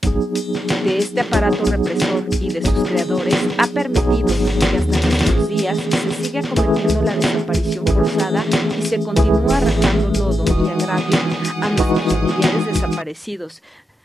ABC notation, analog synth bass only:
X:1
M:4/4
L:1/16
Q:"Swing 16ths" 1/4=92
K:G#phr
V:1 name="Analog synth bass" clef=bass
G,,, z8 z B,,, z4 z | G,,, z6 z B,,,2 G,,,3 D,,3 | A,,, z8 z C,, z4 z | A,,, z6 z C,,2 E,,, A,,,3 A,,,2 |
E,,, z8 z G,,, z4 z |]